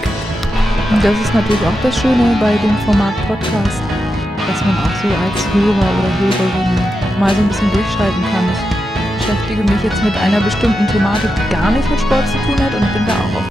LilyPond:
<<
  \new Staff \with { instrumentName = "Lead electric guitar" } { \time 4/4 \key a \lydian \tempo 4 = 124 r4 <gis' e''>8 <gis' e''>8 <gis' e''>8 <e' cis''>8 <e' cis''>8 <e' cis''>8 | <fis' b'>8 <fis' b'>8 <fis' b'>8 a'4 r4. | r4 <dis'' fis''>8 <dis'' fis''>8 <dis'' fis''>8 <gis' cis''>8 <gis' cis''>8 <gis' cis''>8 | <dis' b'>8 <dis' b'>8 <dis' b'>8 fis'4 r4 cis''8~ |
cis''4 b'16 a'8 gis'8. a'4 r8 | r8 fis''16 e''16 fis''16 e''16 fis''16 e''16 fis''2 | r8 b'16 cis''16 fis''16 gis''16 gis''2 r8 | }
  \new Staff \with { instrumentName = "Clean electric guitar" } { \time 4/4 \key a \lydian <a, e gis cis' e'>8 <gis cis' e'>8 <a, e gis cis' e'>8 <gis cis' e'>8 <e gis cis' e'>8 <a, e gis cis' e'>8 <e gis cis' e'>8 <gis cis' e'>8 | <fis, cis e a cis' fis'>8 <e a cis' fis'>8 <fis, cis e a cis' fis'>8 <e a cis' fis'>8 <e a cis' fis'>8 <fis, cis e a cis' fis'>8 <e a cis' fis'>8 <gis, dis fis b dis' gis'>8 | <gis, dis fis b dis' gis'>8 <fis b dis' gis'>8 <gis, dis fis b dis' gis'>8 <fis b dis' gis'>8 <fis b dis' gis'>8 <gis, dis fis b dis' gis'>8 <fis b dis' gis'>8 <fis b dis' gis'>8 | <b, fis a dis' fis'>8 <a dis' fis'>8 <b, fis a dis' fis'>8 <a dis' fis'>8 <fis a dis' fis'>8 <b, fis a dis' fis'>8 <fis a dis' fis'>8 <a dis' fis'>8 |
<a, e a cis' gis'>8 <a cis' gis'>8 <a, e a cis' gis'>8 <a cis' gis'>8 <e a cis' gis'>8 <a, e a cis' gis'>8 <e a cis' gis'>8 <a cis' gis'>8 | <fis, cis e a cis' fis'>8 <e a cis' fis'>8 <fis, cis e a cis' fis'>8 <e a cis' fis'>8 <e a cis' fis'>8 <fis, cis e a cis' fis'>8 <e a cis' fis'>8 <gis, dis fis b dis' gis'>8 | <gis, dis fis b dis' gis'>8 <fis b dis' gis'>8 <gis, dis fis b dis' gis'>8 <fis b dis' gis'>8 <fis b dis' gis'>8 <gis, dis fis b dis' gis'>8 <fis b dis' gis'>8 <fis b dis' gis'>8 | }
  \new Staff \with { instrumentName = "Fingered electric bass" } { \clef bass \time 4/4 \key a \lydian a,,4 a,8 r16 a,,8 r16 a,,16 r16 cis,4 | fis,,4 fis,8 r16 fis,,8 r16 fis,,16 r16 dis,8 gis,,8~ | gis,,4 gis,8 r16 gis,,8 r16 gis,,16 r16 a,,4 | b,,4 b,8 r16 b,,8 r16 b,,16 r16 fis,,8 gis,,8 |
a,,4 a,8 r16 a,,8 r16 a,,16 r16 gis,,4 | fis,,4 fis,8 r16 fis,,8 r16 fis,,16 r16 fis,,8 gis,,8~ | gis,,4 gis,8 r16 gis,,8 r16 gis,,16 r16 fis,4 | }
  \new DrumStaff \with { instrumentName = "Drums" } \drummode { \time 4/4 <cymc bd tomfh>8 tomfh8 r8 <tomfh toml>8 bd8 <tomfh toml>8 sn16 <tomfh toml>8. | <bd tomfh>8 tomfh8 r8 <tomfh toml>8 bd8 <tomfh toml>8 sn16 <tomfh toml>16 bd8 | tomfh8 tomfh8 r8 <tomfh toml>8 bd8 <tomfh toml>8 sn16 <tomfh toml>8. | <bd tomfh>8 tomfh8 sn8 tomfh8 <bd toml>8 <tomfh toml>8 sn16 tomfh8. |
<bd tomfh>8 tomfh8 r8 <tomfh toml>8 bd8 <tomfh toml>8 sn16 <tomfh toml>8. | <bd tomfh>8 tomfh8 r8 <tomfh toml>8 bd8 <tomfh toml>8 sn16 <tomfh toml>16 bd8 | tomfh8 tomfh8 r8 <tomfh toml>8 bd8 <tomfh toml>8 sn16 <tomfh toml>8. | }
>>